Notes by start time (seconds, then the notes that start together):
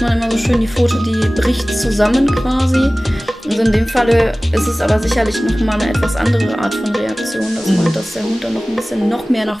Already playing: F1 G#6
0.07 kick, shekere
0.22 closed hi-hat, claves, shekere
0.30 G#3 A#3 D#4 F4 G4, cross-stick, open hi-hat, shekere
0.45 G#3 A#3 D#4 F4 G4, kick, closed hi-hat, claves, shekere
0.53 F1, cross-stick, shekere
0.68 closed hi-hat, shekere
0.76 F2, cross-stick, open hi-hat, shekere
0.90 G#3 A#3 D#4 F4 G4 D#6, closed hi-hat, claves, shekere
0.99 D#6, shekere
1.13 G#6, closed hi-hat, shekere
1.22 G#3 A#3 D#4 F4 G4 G#6, kick, open hi-hat, shekere
1.36 C2, closed hi-hat, shekere
1.45 cross-stick, shekere
1.59 cross-stick, closed hi-hat, shekere
1.68 G#3 A#3 D#4 F4 G4 G#6, open hi-hat, shekere
1.82 F1, closed hi-hat, shekere
1.91 shekere
2.05 closed hi-hat, claves, shekere
2.14 G#3 A#3 D#4 F4 G4, cross-stick, open hi-hat, shekere
2.28 G#3 A#3 D#4 F4 G#4 D#6, kick, closed hi-hat, claves, shekere
2.36 F1 D#6, cross-stick, shekere
2.51 closed hi-hat, shekere
2.59 F2, open hi-hat, shekere
2.74 G#3 A#3 D#4 F4 G4 F6, closed hi-hat, claves, shekere
2.82 C2 F6, shekere
2.97 F6, closed hi-hat, shekere
3.05 F1 G#3 A#3 D#4 F4 G4, kick, open hi-hat, shekere
3.19 closed hi-hat, shekere
3.28 cross-stick, shekere
3.43 closed hi-hat, shekere
3.51 G3 A#3 D4 D#4 A#4, open hi-hat, shekere
3.64 D#1 G6, closed hi-hat, shekere
3.73 G6, kick, shekere
3.88 closed hi-hat, claves, shekere
3.96 G3 A#3 D4 D#4 G4, cross-stick, open hi-hat, shekere
4.11 G3 A#3 D4 D#4 G4, kick, closed hi-hat, claves, shekere
4.19 D#1, cross-stick, shekere
4.33 closed hi-hat, shekere
4.42 D#2, open hi-hat, shekere
4.57 G3 A#3 D4 D#4 G4 D#6, closed hi-hat, claves, shekere
4.65 D#6, shekere
4.80 G6, closed hi-hat, shekere
4.88 G3 A#3 D4 D#4 G4 G6, kick, open hi-hat, shekere
5.03 A#1, closed hi-hat, shekere
5.11 cross-stick, shekere
5.25 cross-stick, closed hi-hat, shekere
5.34 A#3 C4 D#4 F4 G#4 G#6, open hi-hat, shekere
5.49 G#1, closed hi-hat, shekere
5.57 shekere
5.71 closed hi-hat, claves, shekere
5.80 A#3 C4 D#4 F4 G#4, cross-stick, open hi-hat, shekere
5.94 A#3 C4 D#4 F4 A#4 F6, kick, closed hi-hat, claves, shekere
6.03 G#1 F6, cross-stick, shekere
6.17 closed hi-hat, shekere
6.26 G#2 A#6, cross-stick, open hi-hat, shekere
6.40 A#3 C4 D#4 F4 G#4 A#6, closed hi-hat, claves, shekere
6.49 shekere
6.63 F6, closed hi-hat, shekere
6.71 A#3 C4 D#4 F4 G#4 F6, open hi-hat, shekere
6.86 closed hi-hat, shekere
6.94 cross-stick, shekere
7.09 closed hi-hat, shekere
7.17 A#3 C4 D#4 F4 A#4 G#6, open hi-hat, shekere
7.32 closed hi-hat, shekere
7.40 downlifter
7.63 D#4 F4 G4 G#4 A#4
7.77 D#4 F4 G4 G#4 A#4
7.86 cross-stick
8.23 D#4 F4 G4 G#4 A#4
8.55 D#4 F4 G4 G#4 A#4
8.78 cross-stick
9.01 D#4 F4 G4 G#4 A#4
9.46 D#4 F4 G4 G#4 A#4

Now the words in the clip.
man immer so schön, die Pfote, die bricht zusammen quasi. Also in dem Falle ist es aber sicherlich nochmal eine etwas andere Art von Reaktion, dass Mhm. man, dass der Hund dann noch ein bisschen noch mehr nach